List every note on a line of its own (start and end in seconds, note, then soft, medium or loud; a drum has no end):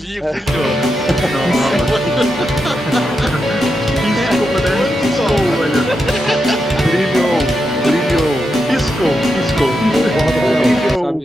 0.47 0.63 D2 medium
0.47 0.64 D3 medium
0.47 0.65 A3 medium
0.47 0.65 D4 loud
0.47 0.66 F#4 loud
0.47 kick loud
0.47 open hi-hat medium
0.53 1.89 D4 loud
0.64 0.80 D2 medium
0.64 0.81 D3 medium
0.64 0.82 A3 medium
0.64 1.13 D4 medium
0.64 0.83 D4 loud
0.64 0.83 F#4 loud
0.64 1.19 D5 medium
0.82 0.98 D2 loud
0.82 0.99 D3 medium
0.82 1.00 A3 medium
0.82 1.00 D4 medium
0.82 1.01 F#4 medium
0.82 snare loud
0.82 open hi-hat medium
1.00 1.15 D2 medium
1.00 1.17 D3 medium
1.00 1.18 A3 medium
1.00 1.18 D4 medium
1.00 1.18 F#4 loud
1.09 kick medium
1.18 1.33 D2 medium
1.18 1.34 D3 loud
1.18 1.36 A3 loud
1.18 1.36 D4 loud
1.18 1.51 F#4 medium
1.18 1.36 F#4 loud
1.18 1.51 F#5 loud
1.18 kick loud
1.18 open hi-hat medium
1.35 1.50 D2 medium
1.35 1.52 D3 medium
1.35 1.53 A3 medium
1.35 1.53 D4 medium
1.35 1.53 F#4 medium
1.50 1.67 D2 medium
1.50 1.69 D3 loud
1.50 1.71 A3 loud
1.50 1.67 E4 medium
1.50 1.70 E5 loud
1.50 snare loud
1.50 open hi-hat medium
1.54 1.71 D4 loud
1.54 1.71 F#4 loud
1.68 1.85 B2 medium
1.68 1.88 D3 medium
1.68 1.88 A3 medium
1.68 3.06 D4 medium
1.68 1.89 D4 loud
1.68 1.89 F#4 medium
1.68 3.05 D5 medium
1.79 kick medium
1.87 2.03 D2 loud
1.87 2.04 D3 medium
1.87 2.06 A3 loud
1.87 2.06 D4 loud
1.87 2.06 F#4 loud
1.87 kick medium
1.87 open hi-hat medium
2.05 2.20 B2 medium
2.05 2.22 D3 medium
2.05 2.24 A3 medium
2.05 2.23 D4 medium
2.05 2.24 F#4 loud
2.22 2.38 D2 medium
2.22 2.40 D3 medium
2.22 2.41 A3 medium
2.22 2.41 D4 medium
2.22 2.42 F#4 medium
2.22 snare loud
2.22 open hi-hat medium
2.40 2.55 D3 medium
2.40 2.57 D3 medium
2.40 2.58 A3 medium
2.40 2.58 D4 medium
2.40 2.58 F#4 medium
2.49 kick medium
2.57 2.73 D2 loud
2.57 2.74 D3 loud
2.57 2.76 A3 loud
2.57 2.76 D4 loud
2.57 2.76 F#4 loud
2.57 kick loud
2.57 open hi-hat medium
2.75 2.91 D2 medium
2.75 2.93 D3 medium
2.75 2.94 A3 medium
2.75 2.94 D4 loud
2.75 2.95 F#4 loud
2.92 3.09 B2 medium
2.92 3.10 D3 medium
2.92 3.11 A3 loud
2.92 3.10 D4 loud
2.92 snare loud
2.92 open hi-hat medium
2.96 3.11 F#4 loud
3.11 3.26 D2 medium
3.11 3.27 D3 medium
3.11 3.28 A3 medium
3.11 3.27 D4 loud
3.11 3.28 F#4 loud
3.18 kick medium
3.27 3.43 A1 loud
3.27 3.45 A2 loud
3.27 3.45 E3 loud
3.27 3.46 A3 medium
3.27 3.47 C#4 loud
3.27 3.47 E4 loud
3.27 kick loud
3.27 open hi-hat medium
3.43 3.61 A1 loud
3.43 3.62 A2 loud
3.43 3.63 E3 medium
3.43 3.94 C#4 medium
3.43 3.98 C#5 medium
3.47 3.63 A3 loud
3.47 3.63 C#4 medium
3.47 3.64 E4 loud
3.61 3.78 A1 medium
3.61 3.80 A2 loud
3.61 3.80 E3 loud
3.61 3.80 A3 medium
3.61 3.81 C#4 medium
3.61 3.82 E4 medium
3.61 snare loud
3.61 open hi-hat medium
3.79 3.95 A1 medium
3.79 3.96 A2 medium
3.79 3.96 E3 medium
3.79 3.97 A3 medium
3.79 3.97 C#4 medium
3.79 3.98 E4 medium
3.88 kick medium
3.96 4.13 A1 medium
3.96 4.13 A2 loud
3.96 4.14 E3 loud
3.96 4.15 A3 loud
3.96 4.15 C#4 loud
3.96 4.30 E4 medium
3.96 4.16 E4 loud
3.96 4.34 E5 loud
3.96 kick loud
3.96 open hi-hat medium
4.14 4.30 A1 medium
4.14 4.31 A2 medium
4.14 4.32 E3 medium
4.14 4.33 A3 loud
4.14 4.33 C#4 loud
4.14 4.33 E4 medium
4.31 4.48 A1 medium
4.31 4.49 A2 medium
4.31 4.49 E3 loud
4.31 4.51 A3 medium
4.31 4.46 C#4 medium
4.31 4.50 C#4 loud
4.31 4.51 E4 loud
4.31 4.45 C#5 medium
4.31 snare loud
4.31 open hi-hat medium
4.46 4.65 F#2 medium
4.46 4.65 A2 medium
4.46 5.85 C#4 medium
4.46 5.84 C#5 medium
4.51 4.66 E3 medium
4.51 4.67 A3 medium
4.51 4.67 C#4 loud
4.51 4.67 E4 loud
4.58 kick medium
4.66 4.83 A1 loud
4.66 4.83 A2 loud
4.66 4.84 E3 loud
4.66 4.85 A3 loud
4.66 4.85 C#4 loud
4.66 4.86 E4 loud
4.66 kick medium
4.66 open hi-hat medium
4.85 5.01 F#2 medium
4.85 5.01 A2 medium
4.85 5.02 E3 medium
4.85 5.03 A3 medium
4.85 5.02 C#4 loud
4.85 5.03 E4 medium
5.02 5.19 A1 medium
5.02 5.19 A2 medium
5.02 5.19 E3 medium
5.02 5.21 A3 loud
5.02 5.20 C#4 medium
5.02 5.21 E4 loud
5.02 snare loud
5.02 open hi-hat medium
5.20 5.35 A2 medium
5.20 5.36 A2 medium
5.20 5.36 E3 medium
5.20 5.37 A3 medium
5.20 5.37 C#4 medium
5.20 5.37 E4 medium
5.29 kick medium
5.36 5.53 A1 medium
5.36 5.53 A2 medium
5.36 5.53 E3 loud
5.36 5.55 A3 loud
5.36 5.54 C#4 loud
5.36 5.55 E4 loud
5.36 kick loud
5.36 open hi-hat medium
5.54 5.71 A1 medium
5.54 5.71 A2 medium
5.54 5.72 E3 medium
5.54 5.73 A3 medium
5.54 5.73 C#4 medium
5.54 5.74 E4 medium
5.72 5.89 F#2 medium
5.72 5.88 A2 medium
5.72 5.89 E3 loud
5.72 5.90 A3 loud
5.72 5.90 C#4 loud
5.72 5.90 E4 loud
5.72 snare loud
5.72 open hi-hat medium
5.89 6.06 A1 medium
5.89 6.06 A2 medium
5.89 6.06 E3 medium
5.89 6.07 A3 medium
5.89 6.07 C#4 medium
5.89 6.07 E4 loud
6.00 kick medium
6.07 6.24 D2 loud
6.07 6.25 D3 loud
6.07 6.26 A3 loud
6.07 6.26 D4 loud
6.07 6.27 F#4 loud
6.07 kick medium
6.07 crash loud
6.12 7.49 D4 loud
6.25 6.41 D2 medium
6.25 6.42 D3 medium
6.25 6.43 A3 loud
6.25 6.75 D4 medium
6.25 6.44 D4 medium
6.25 6.44 F#4 loud
6.25 6.80 D5 medium
6.42 6.59 D2 medium
6.42 6.60 D3 medium
6.42 6.60 A3 medium
6.42 6.61 D4 loud
6.42 6.61 F#4 loud
6.42 snare loud
6.42 open hi-hat medium
6.60 6.76 D2 medium
6.60 6.77 D3 medium
6.60 6.78 A3 medium
6.60 6.78 D4 medium
6.60 6.78 F#4 medium
6.70 kick medium
6.78 6.94 D2 medium
6.78 6.95 D3 loud
6.78 6.96 A3 loud
6.78 6.96 D4 loud
6.78 7.11 F#4 medium
6.78 6.97 F#4 loud
6.78 7.15 F#5 loud
6.78 kick loud
6.78 open hi-hat medium
6.96 7.11 D2 medium
6.96 7.11 D3 medium
6.96 7.13 A3 medium
6.96 7.13 D4 loud
6.96 7.13 F#4 medium
7.13 7.29 D2 medium
7.13 7.29 D3 loud
7.13 7.30 A3 loud
7.13 7.30 D4 loud
7.13 7.31 E4 medium
7.13 7.31 F#4 loud
7.13 snare loud
7.13 open hi-hat medium
7.17 7.33 E5 medium
7.30 7.46 B2 medium
7.30 7.46 D3 medium
7.30 7.48 A3 medium
7.30 7.47 D4 medium
7.30 8.68 D4 medium
7.30 7.47 F#4 medium
7.36 8.69 D5 medium
7.40 kick medium
7.47 7.64 D2 loud
7.47 7.64 D3 medium
7.47 7.65 A3 loud
7.47 7.65 D4 loud
7.47 7.65 F#4 loud
7.47 kick loud
7.47 open hi-hat medium
7.65 7.81 B2 medium
7.65 7.81 D3 medium
7.65 7.83 A3 medium
7.65 7.82 D4 loud
7.65 7.82 F#4 medium
7.82 7.99 D2 medium
7.82 7.98 D3 medium
7.82 8.00 A3 medium
7.82 8.00 D4 medium
7.82 8.00 F#4 medium
7.82 snare loud
7.82 open hi-hat medium
7.99 8.15 D3 medium
7.99 8.16 D3 medium
7.99 8.16 A3 loud
7.99 8.16 D4 medium
7.99 8.17 F#4 medium
8.10 kick medium
8.16 8.34 D2 medium
8.16 8.34 D3 medium
8.16 8.35 A3 loud
8.16 8.35 D4 loud
8.16 8.36 F#4 loud
8.16 kick loud
8.16 open hi-hat medium
8.35 8.51 D2 medium
8.35 8.51 D3 medium
8.35 8.51 A3 medium
8.35 8.51 D4 medium
8.35 8.52 F#4 medium
8.52 8.68 B2 medium
8.52 8.68 D3 medium
8.52 8.69 A3 loud
8.52 8.70 D4 loud
8.52 8.70 F#4 loud
8.52 snare loud
8.52 open hi-hat medium
8.70 8.86 D2 medium
8.70 8.86 D3 medium
8.70 8.87 A3 medium
8.70 8.87 D4 loud
8.70 8.87 F#4 loud
8.79 kick medium
8.87 9.03 A1 loud
8.87 9.05 A2 loud
8.87 9.05 E3 loud
8.87 9.06 A3 loud
8.87 9.06 C#4 loud
8.87 9.07 E4 loud
8.87 kick medium
8.87 open hi-hat medium
9.05 9.21 A1 medium
9.05 9.21 A2 medium
9.05 9.22 E3 medium
9.05 9.23 A3 medium
9.05 9.54 C#4 medium
9.05 9.23 C#4 loud
9.05 9.23 E4 medium
9.05 9.54 C#5 medium
9.23 9.39 A1 medium
9.23 9.38 A2 medium
9.23 9.40 E3 loud
9.23 9.39 A3 medium
9.23 9.40 C#4 medium
9.23 9.41 E4 medium
9.23 snare loud
9.23 open hi-hat medium
9.40 9.56 A1 medium
9.40 9.56 A2 medium
9.40 9.56 E3 medium
9.40 9.56 A3 medium
9.40 9.57 C#4 medium
9.40 9.58 E4 loud
9.49 kick medium
9.57 9.73 A1 medium
9.57 9.73 A2 medium
9.57 9.73 E3 loud
9.57 9.74 A3 loud
9.57 9.74 C#4 loud
9.57 9.90 E4 medium
9.57 9.75 E4 loud
9.57 9.94 E5 loud
9.57 kick loud
9.57 open hi-hat medium
9.74 9.92 A1 loud
9.74 9.91 A2 medium
9.74 9.91 E3 medium
9.74 9.92 A3 loud
9.74 9.92 C#4 loud
9.74 9.93 E4 loud
9.92 10.09 A1 medium
9.92 10.08 A2 loud
9.92 10.10 E3 loud
9.92 10.10 A3 loud
9.92 10.09 C#4 medium
9.92 10.10 C#4 loud
9.92 10.10 E4 loud
9.92 10.11 C#5 loud
9.92 snare loud
9.92 open hi-hat medium
10.09 10.26 C#2 medium
10.09 10.26 A2 medium
10.09 10.27 E3 medium
10.09 10.27 A3 loud
10.09 10.27 C#4 medium
10.09 10.96 D#4 medium
10.09 10.27 E4 loud
10.09 10.96 D#5 medium
10.19 kick medium
10.28 10.43 B1 loud
10.28 10.45 B2 medium
10.28 10.46 D#3 loud
10.28 10.46 F#3 loud
10.28 10.47 B3 loud
10.28 10.47 D#4 loud
10.28 kick loud
10.28 open hi-hat medium
10.45 10.61 A2 medium
10.45 10.63 B2 medium
10.45 10.63 D#3 medium
10.45 10.64 F#3 loud
10.45 10.64 B3 medium
10.45 10.65 D#4 loud
10.63 10.78 B1 medium
10.63 10.80 B2 medium
10.63 10.80 D#3 medium
10.63 10.81 F#3 medium
10.63 10.81 B3 loud
10.63 10.81 D#4 medium
10.63 snare loud
10.63 open hi-hat medium
10.81 10.96 B2 medium
10.81 10.96 D#3 medium
10.81 10.96 F#3 medium
10.81 10.96 B3 medium
10.81 10.96 D#4 medium
10.90 kick medium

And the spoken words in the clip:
olhinho É. brilhou. Piscou, né? O olho piscou toma. o olho. Brilhou, brilhou. Piscou, piscou. Ô, ô, Rafael, você Brilhou, sabe...